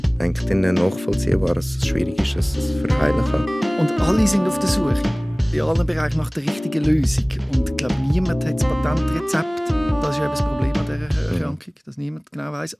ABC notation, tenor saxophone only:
X:1
M:4/4
L:1/16
Q:"Swing 16ths" 1/4=84
K:Cm
V:1 name="Tenor saxophone"
z16 | C2 E G F2 E D6- D z2 | z16 | C2 E G F2 E D6- D z2 |]